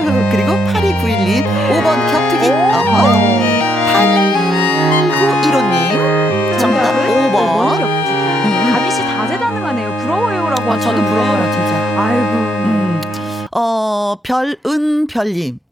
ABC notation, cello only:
X:1
M:4/4
L:1/8
Q:1/4=75
K:Ab
V:1 name="Cello" clef=bass
G,,2 F,, G,, A,, B,, C,2 | G,, A,, B,, G, F, E, D, C, | E, A,, B,, C, E, D, C, B,, | A,,8 |]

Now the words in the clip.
그리고 8291님, 5번 격투기. 어허. 8915님. 정답은 5번. 5번 격투기. 음, 음. 가빈 씨 다재다능하네요. 부러워요라고 하셨는데. 아, 저도 부러워요, 진짜. 아이고. 뭐. 음. 어, 별은 별님.